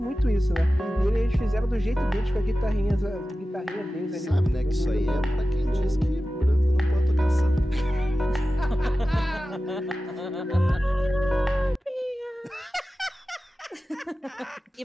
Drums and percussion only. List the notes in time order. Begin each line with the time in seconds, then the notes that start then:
0.56 finger snap
1.34 kick
2.12 finger snap
2.90 kick
3.68 finger snap
4.46 kick
5.24 finger snap
6.02 kick
6.80 finger snap
7.58 kick
8.35 finger snap
9.13 kick
9.91 finger snap
10.69 kick
11.47 finger snap